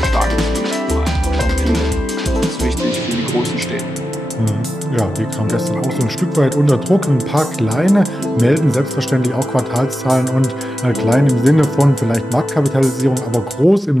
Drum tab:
HH |x-x-x-x-x-x-x-x-|x-x-x-x-x-xxx-x-|x-x-x-x-x-x-x-x-|x-x-x-o-x-x-x-x-|
SD |-o-ooooo----o--o|-o-ooo---o--o-o-|----------------|----------------|
BD |o------------o--|o-----o---o-----|----------------|----------------|

HH |x-x-x-x-x-x-x-x-|x-x-x-o-x-x-x-x-|x-x-x-x-x-x-x-x-|x-x-x-o-x-x-x-x-|
SD |----------------|----------------|----------------|----------------|
BD |----------------|----------------|----------------|----------------|

HH |x-x-x-x-x-x-x-x-|x-x-x-o-x-x-x-x-|
SD |----------------|----------------|
BD |----------------|----------------|